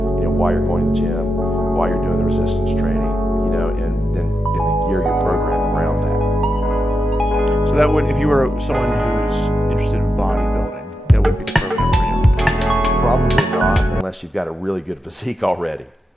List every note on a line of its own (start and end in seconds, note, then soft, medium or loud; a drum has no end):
0.00 3.75 F#1 medium
0.00 1.34 A3 medium
0.00 3.72 A3 medium
0.00 1.36 C#4 medium
0.00 3.73 F#4 medium
0.00 3.73 C#5 medium
0.00 3.73 G#5 medium
0.04 1.37 F#4 medium
0.04 1.38 G#4 medium
1.38 1.57 A3 medium
1.38 1.59 C#4 medium
1.38 1.59 F#4 medium
1.38 1.60 G#4 medium
1.58 2.94 A3 medium
1.58 2.96 C#4 medium
1.64 2.97 F#4 medium
1.64 2.98 G#4 medium
2.96 3.63 A3 medium
2.96 3.64 C#4 medium
3.01 3.66 F#4 medium
3.01 3.67 G#4 medium
3.76 10.64 G#1 medium
3.76 10.60 G#4 medium
3.76 10.60 B4 medium
3.76 10.60 D5 medium
3.76 10.60 B5 medium
4.45 4.57 B5 medium
4.60 4.84 G#5 medium
5.04 5.24 G#3 medium
5.04 5.25 B3 medium
5.04 5.26 D4 medium
5.04 5.11 F#5 medium
5.08 5.27 G#4 medium
5.14 5.24 F#5 medium
5.25 6.61 G#3 medium
5.25 6.62 B3 medium
5.30 6.64 D4 medium
5.30 6.65 G#4 medium
5.52 5.76 G#5 medium
6.43 6.67 B5 medium
6.62 7.30 G#3 medium
6.62 7.31 B3 medium
6.68 7.32 D4 medium
6.68 7.34 G#4 medium
7.20 7.30 G#5 medium
7.31 8.67 G#3 medium
7.31 8.68 B3 medium
7.31 7.40 G#5 medium
7.36 8.70 D4 medium
7.36 8.71 G#4 medium
8.70 8.90 G#3 medium
8.70 8.92 B3 medium
8.70 8.92 D4 medium
8.74 8.93 G#4 medium
8.91 10.27 G#3 medium
8.91 10.29 B3 medium
8.97 10.30 D4 medium
8.97 10.31 G#4 medium
10.29 10.62 G#3 medium
10.29 10.63 B3 medium
10.35 10.65 D4 medium
10.35 10.66 G#4 medium
11.10 11.31 F#1 loud
11.10 14.01 A3 medium
11.10 14.01 F#4 medium
11.10 14.01 C#5 medium
11.10 14.01 G#5 medium
11.10 kick loud
11.25 low woodblock medium
11.47 closed hi-hat medium
11.56 cross-stick loud
11.70 low woodblock medium
11.78 13.38 E1 loud
11.78 11.90 B5 medium
11.93 12.17 A5 medium
11.93 kick medium
11.93 closed hi-hat medium
12.24 kick loud
12.37 12.57 A3 medium
12.37 12.58 C#4 medium
12.37 12.59 F#4 medium
12.37 12.59 G#4 loud
12.37 closed hi-hat medium
12.47 cross-stick loud
12.58 13.94 A3 medium
12.58 13.95 C#4 medium
12.58 closed hi-hat soft
12.63 13.97 F#4 medium
12.63 13.98 G#4 medium
12.70 12.79 C#6 medium
12.85 12.90 C#6 medium
12.85 closed hi-hat medium
13.30 closed hi-hat medium
13.38 cross-stick loud
13.53 low woodblock medium
13.61 14.01 E1 loud
13.61 13.99 F#6 medium
13.76 kick medium
13.76 closed hi-hat medium
13.95 14.01 A3 medium
13.95 14.01 C#4 medium